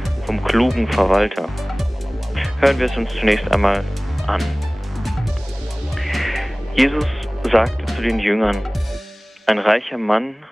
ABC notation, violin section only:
X:1
M:4/4
L:1/8
Q:"Swing 16ths" 1/4=138
K:Cdor
V:1 name="Violin section"
d z2 e f g z d | d z2 e f g z d | d z2 e f a z a | d z2 e f g z d |
d z2 e f g z d | d z6 z |]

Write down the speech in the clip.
vom klugen Verwalter. Hören wir es uns zunächst einmal an. Jesus sagte zu den Jüngern, ein reicher Mann